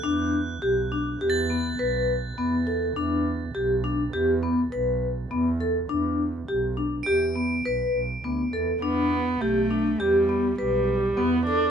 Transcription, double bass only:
X:1
M:5/4
L:1/8
Q:1/4=102
K:Em
V:1 name="Double bass" clef=bass
E,,2 B,,,2 E,,2 B,,,2 E,,2 | E,,2 B,,,2 E,,2 B,,,2 E,,2 | E,,2 B,,,2 E,,2 B,,, B,,, D,, E,, | E,,2 B,,,2 E,,2 B,,,2 E,,2 |]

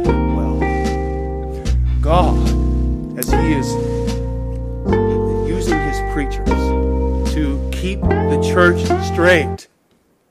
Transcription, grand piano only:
X:1
M:4/4
L:1/8
Q:"Swing" 1/4=75
K:Cdor
V:1 name="Grand piano"
[E,B,CG]4 z [^D,A,=B,^E]3 | [D,B,CB]4 [G,B,FA]4 | [G,CEB]4 [F,A,EG]4 |]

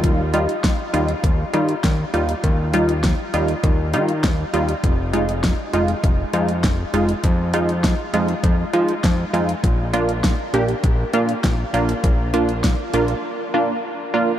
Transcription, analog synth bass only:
X:1
M:4/4
L:1/16
Q:1/4=100
K:Fdor
V:1 name="Analog synth bass" clef=bass
E,,4- E,, z E,,2 E,,2 E,2 E,,2 E,,2 | E,,4- E,, z E,,2 E,,2 E,2 E,,2 E,,2 | F,,,4- F,,, z F,,,2 F,,,2 F,,2 F,,,2 F,,,2 | F,,4- F,, z F,,2 F,,2 F,2 F,,2 F,,2 |
B,,,4- B,,, z B,,,2 B,,,2 B,,2 B,,,2 B,,,2 | B,,,4- B,,, z B,,,2 z8 |]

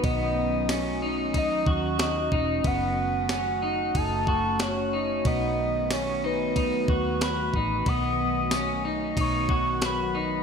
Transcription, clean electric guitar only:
X:1
M:4/4
L:1/8
Q:1/4=92
K:Bmix
V:1 name="Clean electric guitar"
B,2 C D D F F D | B,2 C D D F F D | B,2 C D D F F D | B,2 C D D F F D |]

